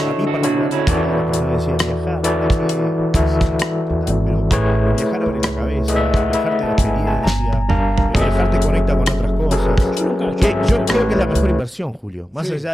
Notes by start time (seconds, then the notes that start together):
Already playing: D3 D4 E4 F#4 A4 C#5 D#5 E5
0.27 F#4 A4
0.43 D3 D4 E4 F#4 C#5, closed hi-hat
0.71 C#4 E4, closed hi-hat
0.87 E2 E3 E4 F#4 A4 D5, kick, closed hi-hat
1.33 closed hi-hat
1.79 cross-stick, closed hi-hat
2.24 E3 E4 F#4 A4 D5, closed hi-hat
2.50 kick, closed hi-hat
2.69 closed hi-hat
2.99 muted upright bass stroke
3.14 D2 E3 E4 F#4 A4 E5, kick, closed hi-hat
3.41 kick, closed hi-hat
3.45 cross-stick
3.59 cross-stick, closed hi-hat
3.90 E2
4.07 G#1, closed hi-hat
4.51 A1 A3 E4 G#4 B4 C#5, kick, closed hi-hat
4.98 closed hi-hat
5.26 C#2
5.43 cross-stick, closed hi-hat
5.88 A3 E4 G#4 B4 D#5 E5, closed hi-hat
5.96 E5
6.14 F#5, kick, closed hi-hat
6.33 E5 B5, closed hi-hat
6.63 A5, muted upright bass stroke
6.78 G#1 G#5, kick, closed hi-hat
7.07 G#5 A5
7.23 G1 A#5, snare
7.53 high tom
7.68 G3 D4 A#4 F5 A5 A#5, mid tom
7.98 floor tom
8.14 F#1 F#3 C#4 G#4 A4 D#5, kick, closed hi-hat
8.21 E5
8.62 closed hi-hat
9.06 cross-stick, closed hi-hat
9.51 F#3 C#4 G#4 A4 A#4, closed hi-hat
9.59 B4
9.78 kick, cross-stick, closed hi-hat
9.97 closed hi-hat
10.26 muted upright bass stroke
10.42 G#1 F#3 C#4 G#4 A4 E5, kick, closed hi-hat
10.68 kick, closed hi-hat
10.87 A1 A3 E4 G4 B4 C#5, cross-stick, closed hi-hat
11.16 B1
11.34 C#2, closed hi-hat